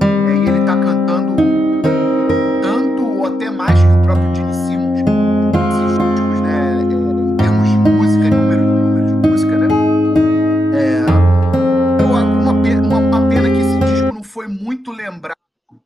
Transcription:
0, 0, Header, 1, 2, 480
1, 0, Start_track
1, 0, Tempo, 920245
1, 7, Time_signature, 4, 2, 24, 8
1, 7362, End_track
2, 0, Start_track
2, 0, Title_t, "Steel-string acoustic guitar"
2, 0, Program_c, 0, 25
2, 0, Note_on_c, 0, 60, 43
2, 0, Note_on_c, 0, 63, 40
2, 0, Note_on_c, 0, 70, 48
2, 6, Note_on_c, 0, 55, 66
2, 242, Note_off_c, 0, 60, 0
2, 244, Note_on_c, 0, 60, 43
2, 259, Note_off_c, 0, 70, 0
2, 717, Note_off_c, 0, 63, 0
2, 719, Note_on_c, 0, 63, 44
2, 956, Note_off_c, 0, 63, 0
2, 958, Note_on_c, 0, 63, 42
2, 959, Note_off_c, 0, 60, 0
2, 961, Note_on_c, 0, 60, 43
2, 965, Note_on_c, 0, 70, 46
2, 1190, Note_off_c, 0, 70, 0
2, 1197, Note_on_c, 0, 70, 48
2, 1916, Note_off_c, 0, 55, 0
2, 1919, Note_on_c, 0, 41, 64
2, 1965, Note_off_c, 0, 70, 0
2, 2162, Note_off_c, 0, 60, 0
2, 2164, Note_on_c, 0, 60, 44
2, 2641, Note_off_c, 0, 63, 0
2, 2643, Note_on_c, 0, 56, 42
2, 2884, Note_off_c, 0, 56, 0
2, 2886, Note_on_c, 0, 56, 44
2, 2887, Note_off_c, 0, 60, 0
2, 2889, Note_on_c, 0, 60, 47
2, 2892, Note_on_c, 0, 65, 50
2, 3121, Note_off_c, 0, 65, 0
2, 3128, Note_on_c, 0, 65, 45
2, 3852, Note_off_c, 0, 41, 0
2, 3854, Note_on_c, 0, 44, 71
2, 3903, Note_off_c, 0, 65, 0
2, 4094, Note_off_c, 0, 60, 0
2, 4096, Note_on_c, 0, 63, 49
2, 4335, Note_off_c, 0, 56, 0
2, 4337, Note_on_c, 0, 60, 44
2, 4811, Note_off_c, 0, 63, 0
2, 4818, Note_on_c, 0, 63, 54
2, 5057, Note_on_c, 0, 68, 52
2, 5291, Note_off_c, 0, 63, 0
2, 5297, Note_on_c, 0, 63, 52
2, 5775, Note_off_c, 0, 44, 0
2, 5777, Note_on_c, 0, 41, 75
2, 5824, Note_off_c, 0, 63, 0
2, 6016, Note_off_c, 0, 60, 0
2, 6016, Note_on_c, 0, 60, 52
2, 6255, Note_on_c, 0, 56, 55
2, 6728, Note_off_c, 0, 60, 0
2, 6730, Note_on_c, 0, 60, 47
2, 6883, Note_off_c, 0, 68, 0
2, 6968, Note_on_c, 0, 67, 57
2, 7202, Note_off_c, 0, 60, 0
2, 7204, Note_on_c, 0, 60, 59
2, 7362, Note_off_c, 0, 41, 0
2, 7362, Note_off_c, 0, 56, 0
2, 7362, Note_off_c, 0, 60, 0
2, 7362, Note_off_c, 0, 67, 0
2, 7362, End_track
0, 0, End_of_file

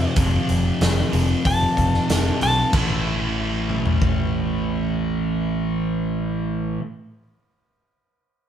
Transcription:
0, 0, Header, 1, 6, 480
1, 0, Start_track
1, 0, Key_signature, 0, "minor"
1, 0, Tempo, 641643
1, 127, Time_signature, 4, 2, 24, 8
1, 6347, End_track
2, 0, Start_track
2, 0, Title_t, "Lead electric guitar"
2, 0, Program_c, 0, 29
2, 0, Note_on_c, 0, 77, 99
2, 105, Note_off_c, 0, 77, 0
2, 1098, Note_on_c, 0, 81, 91
2, 1791, Note_off_c, 0, 81, 0
2, 1817, Note_on_c, 0, 81, 98
2, 2045, Note_off_c, 0, 81, 0
2, 6347, End_track
3, 0, Start_track
3, 0, Title_t, "Distorted electric guitar"
3, 0, Program_c, 1, 30
3, 0, Note_on_c, 1, 41, 71
3, 0, Note_on_c, 1, 48, 70
3, 0, Note_on_c, 1, 53, 80
3, 0, Note_on_c, 1, 57, 78
3, 109, Note_off_c, 1, 41, 0
3, 113, Note_off_c, 1, 48, 0
3, 116, Note_off_c, 1, 53, 0
3, 119, Note_on_c, 1, 41, 89
3, 128, Note_on_c, 1, 48, 85
3, 139, Note_on_c, 1, 53, 76
3, 360, Note_off_c, 1, 57, 0
3, 826, Note_off_c, 1, 53, 0
3, 829, Note_off_c, 1, 41, 0
3, 833, Note_off_c, 1, 48, 0
3, 835, Note_on_c, 1, 53, 66
3, 847, Note_on_c, 1, 48, 62
3, 850, Note_on_c, 1, 41, 58
3, 1546, Note_off_c, 1, 41, 0
3, 1547, Note_off_c, 1, 53, 0
3, 1553, Note_off_c, 1, 48, 0
3, 1555, Note_on_c, 1, 41, 65
3, 1563, Note_on_c, 1, 48, 72
3, 1569, Note_on_c, 1, 53, 69
3, 2025, Note_off_c, 1, 48, 0
3, 2027, Note_off_c, 1, 41, 0
3, 2028, Note_on_c, 1, 45, 81
3, 2034, Note_off_c, 1, 53, 0
3, 2045, Note_on_c, 1, 52, 83
3, 2061, Note_on_c, 1, 57, 84
3, 5081, Note_off_c, 1, 45, 0
3, 5089, Note_off_c, 1, 52, 0
3, 5097, Note_off_c, 1, 57, 0
3, 6347, End_track
4, 0, Start_track
4, 0, Title_t, "Distorted electric guitar"
4, 0, Program_c, 2, 30
4, 0, Note_on_c, 2, 41, 81
4, 0, Note_on_c, 2, 48, 83
4, 0, Note_on_c, 2, 53, 89
4, 108, Note_off_c, 2, 41, 0
4, 116, Note_off_c, 2, 48, 0
4, 120, Note_off_c, 2, 53, 0
4, 6347, End_track
5, 0, Start_track
5, 0, Title_t, "Picked electric bass"
5, 0, Program_c, 3, 34
5, 124, Note_on_c, 3, 29, 92
5, 272, Note_off_c, 3, 29, 0
5, 370, Note_on_c, 3, 29, 69
5, 516, Note_off_c, 3, 29, 0
5, 608, Note_on_c, 3, 29, 91
5, 755, Note_off_c, 3, 29, 0
5, 847, Note_on_c, 3, 29, 81
5, 994, Note_off_c, 3, 29, 0
5, 1088, Note_on_c, 3, 29, 77
5, 1235, Note_off_c, 3, 29, 0
5, 1326, Note_on_c, 3, 29, 78
5, 1474, Note_off_c, 3, 29, 0
5, 1570, Note_on_c, 3, 29, 78
5, 1716, Note_off_c, 3, 29, 0
5, 1811, Note_on_c, 3, 35, 65
5, 1957, Note_off_c, 3, 35, 0
5, 2043, Note_on_c, 3, 33, 77
5, 5058, Note_off_c, 3, 33, 0
5, 6347, End_track
6, 0, Start_track
6, 0, Title_t, "Drums"
6, 121, Note_on_c, 9, 46, 63
6, 124, Note_on_c, 9, 36, 107
6, 196, Note_off_c, 9, 46, 0
6, 199, Note_off_c, 9, 36, 0
6, 366, Note_on_c, 9, 46, 46
6, 441, Note_off_c, 9, 46, 0
6, 607, Note_on_c, 9, 46, 56
6, 613, Note_on_c, 9, 38, 92
6, 682, Note_off_c, 9, 46, 0
6, 687, Note_off_c, 9, 38, 0
6, 847, Note_on_c, 9, 46, 45
6, 922, Note_off_c, 9, 46, 0
6, 1086, Note_on_c, 9, 36, 105
6, 1088, Note_on_c, 9, 46, 73
6, 1161, Note_off_c, 9, 36, 0
6, 1163, Note_off_c, 9, 46, 0
6, 1325, Note_on_c, 9, 36, 69
6, 1329, Note_on_c, 9, 46, 44
6, 1400, Note_off_c, 9, 36, 0
6, 1404, Note_off_c, 9, 46, 0
6, 1451, Note_on_c, 9, 38, 29
6, 1526, Note_off_c, 9, 38, 0
6, 1569, Note_on_c, 9, 46, 68
6, 1574, Note_on_c, 9, 38, 99
6, 1643, Note_off_c, 9, 46, 0
6, 1649, Note_off_c, 9, 38, 0
6, 1806, Note_on_c, 9, 46, 51
6, 1880, Note_off_c, 9, 46, 0
6, 2043, Note_on_c, 9, 36, 104
6, 2043, Note_on_c, 9, 49, 79
6, 2118, Note_off_c, 9, 36, 0
6, 2118, Note_off_c, 9, 49, 0
6, 2766, Note_on_c, 9, 47, 50
6, 2840, Note_off_c, 9, 47, 0
6, 2884, Note_on_c, 9, 43, 66
6, 2959, Note_off_c, 9, 43, 0
6, 3005, Note_on_c, 9, 36, 86
6, 3079, Note_off_c, 9, 36, 0
6, 6347, End_track
0, 0, End_of_file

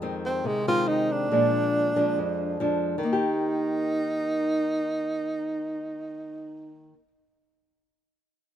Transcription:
0, 0, Header, 1, 3, 480
1, 0, Start_track
1, 0, Key_signature, -3, "major"
1, 0, Tempo, 431965
1, 1437, Time_signature, 4, 2, 24, 8
1, 9506, End_track
2, 0, Start_track
2, 0, Title_t, "Tenor saxophone"
2, 0, Program_c, 0, 66
2, 285, Note_on_c, 0, 60, 78
2, 516, Note_on_c, 0, 56, 79
2, 533, Note_off_c, 0, 60, 0
2, 737, Note_off_c, 0, 56, 0
2, 755, Note_on_c, 0, 65, 85
2, 978, Note_on_c, 0, 63, 78
2, 994, Note_off_c, 0, 65, 0
2, 1239, Note_on_c, 0, 62, 92
2, 1256, Note_off_c, 0, 63, 0
2, 3136, Note_off_c, 0, 62, 0
2, 3386, Note_on_c, 0, 63, 78
2, 7729, Note_off_c, 0, 63, 0
2, 9506, End_track
3, 0, Start_track
3, 0, Title_t, "Nylon-string guitar"
3, 0, Program_c, 1, 24
3, 0, Note_on_c, 1, 41, 58
3, 20, Note_on_c, 1, 51, 55
3, 25, Note_on_c, 1, 56, 50
3, 32, Note_on_c, 1, 60, 56
3, 456, Note_off_c, 1, 41, 0
3, 493, Note_on_c, 1, 48, 62
3, 690, Note_off_c, 1, 51, 0
3, 692, Note_off_c, 1, 56, 0
3, 696, Note_off_c, 1, 60, 0
3, 750, Note_on_c, 1, 51, 58
3, 758, Note_on_c, 1, 56, 53
3, 758, Note_on_c, 1, 60, 56
3, 1415, Note_off_c, 1, 51, 0
3, 1416, Note_off_c, 1, 56, 0
3, 1418, Note_off_c, 1, 60, 0
3, 1420, Note_off_c, 1, 48, 0
3, 1462, Note_on_c, 1, 53, 50
3, 1463, Note_on_c, 1, 56, 44
3, 1467, Note_on_c, 1, 46, 58
3, 1472, Note_on_c, 1, 62, 50
3, 2130, Note_off_c, 1, 56, 0
3, 2131, Note_off_c, 1, 53, 0
3, 2134, Note_off_c, 1, 62, 0
3, 2180, Note_on_c, 1, 53, 57
3, 2183, Note_on_c, 1, 56, 55
3, 2183, Note_on_c, 1, 62, 60
3, 2387, Note_off_c, 1, 46, 0
3, 2423, Note_on_c, 1, 41, 58
3, 2849, Note_off_c, 1, 53, 0
3, 2850, Note_off_c, 1, 56, 0
3, 2850, Note_off_c, 1, 62, 0
3, 2890, Note_on_c, 1, 53, 50
3, 2900, Note_on_c, 1, 56, 46
3, 2901, Note_on_c, 1, 62, 53
3, 3307, Note_off_c, 1, 53, 0
3, 3311, Note_on_c, 1, 51, 56
3, 3326, Note_off_c, 1, 62, 0
3, 3328, Note_off_c, 1, 56, 0
3, 3344, Note_off_c, 1, 41, 0
3, 3376, Note_on_c, 1, 58, 50
3, 3475, Note_on_c, 1, 67, 55
3, 7699, Note_off_c, 1, 51, 0
3, 7764, Note_off_c, 1, 58, 0
3, 7862, Note_off_c, 1, 67, 0
3, 9506, End_track
0, 0, End_of_file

